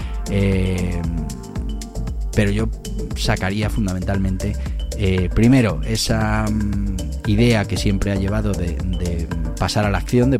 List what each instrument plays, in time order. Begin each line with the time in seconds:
Already playing: sub bass G1, ambient pad A#3 F4 G4 A4
0.00 kick, shaker
0.14 shaker
0.26 sub bass G1, synth stab A#2 F3 G3 A3, closed hi-hat, shaker
0.40 shaker
0.52 kick, shaker
0.66 sub bass G1, claves, shaker
0.78 synth stab A#2 F3 G3 A3, closed hi-hat, shaker
0.92 shaker
1.04 sub bass G1, kick, shaker
1.17 synth stab A#2 F3 G3 A3, mid tom, shaker
1.30 closed hi-hat, shaker
1.43 shaker
1.56 sub bass G1, synth stab A#2 F3 G3 A3, kick, shaker
1.69 claves, shaker
1.82 closed hi-hat, shaker
1.95 sub bass G1, synth stab A#2 F3 G3 A3, shaker
2.07 kick, shaker
2.21 shaker
2.33 sub bass G1, synth stab A#2 F3 G3 A3, closed hi-hat, shaker
2.47 shaker
2.59 kick, shaker
2.73 sub bass G1, shaker
2.85 synth stab A#2 F3 G3 A3, closed hi-hat, claves, shaker
2.98 synth stab A#2 F3 G3 A3, shaker
3.11 sub bass G1, kick, shaker
3.24 synth stab A#2 F3 G3 A3, shaker
3.37 closed hi-hat, shaker
3.50 mid tom, shaker
3.63 sub bass C2, synth stab D#3 A#3 C4 D4, ambient pad C4 D4 D#4 A#4, kick, shaker
3.76 claves, shaker
3.88 closed hi-hat, shaker
4.02 sub bass C2, synth stab D#3 A#3 C4 D4, mid tom, shaker
4.14 kick, cross-stick, shaker
4.28 shaker
4.40 sub bass C2, synth stab D#3 A#3 C4 D4, closed hi-hat, shaker
4.54 shaker
4.66 kick, shaker
4.79 sub bass C2, claves, shaker
4.92 synth stab D#3 A#3 C4 D4, closed hi-hat, shaker
5.05 shaker
5.18 sub bass C2, kick, cross-stick, shaker
5.31 synth stab D#3 A#3 C4 D4, mid tom, shaker
5.44 closed hi-hat, shaker
5.57 shaker
5.69 sub bass C2, synth stab D#3 A#3 C4 D4, kick, shaker
5.83 claves, shaker
5.95 closed hi-hat, shaker
6.09 sub bass C2, synth stab D#3 A#3 C4 D4, shaker
6.21 kick, cross-stick, shaker
6.35 shaker
6.47 sub bass C2, synth stab D#3 A#3 C4 D4, closed hi-hat, shaker
6.60 cross-stick, shaker
6.73 kick, shaker
6.86 sub bass C2, shaker
6.99 synth stab D#3 A#3 C4 D4, closed hi-hat, claves, shaker
7.12 shaker
7.25 sub bass C2, kick, cross-stick, shaker
7.38 synth stab D#3 A#3 C4 D4, shaker
7.50 closed hi-hat, shaker
7.64 mid tom, shaker
7.76 sub bass C2, synth stab D#3 A#3 C4 D4, kick, shaker
7.90 claves, shaker
8.02 closed hi-hat, shaker
8.16 sub bass C2, synth stab D#3 A#3 C4 D4, mid tom, shaker
8.28 kick, cross-stick, shaker
8.41 shaker
8.54 sub bass C2, synth stab D#3 A#3 C4 D4, closed hi-hat, shaker
8.67 shaker
8.80 kick, shaker
8.93 sub bass C2, claves, shaker
9.06 synth stab D#3 A#3 C4 D4, closed hi-hat, shaker
9.19 shaker
9.31 sub bass C2, kick, cross-stick, shaker
9.45 synth stab D#3 A#3 C4 D4, mid tom, shaker
9.57 closed hi-hat, shaker
9.71 shaker
9.83 sub bass C2, synth stab D#3 A#3 C4 D4, kick, shaker
9.97 claves, shaker
10.09 closed hi-hat, shaker
10.22 sub bass C2, synth stab D#3 A#3 C4 D4, shaker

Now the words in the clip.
Eh, pero yo sacaría fundamentalmente eh, primero, esa mm, idea que siempre ha llevado de, pasar a la acción, de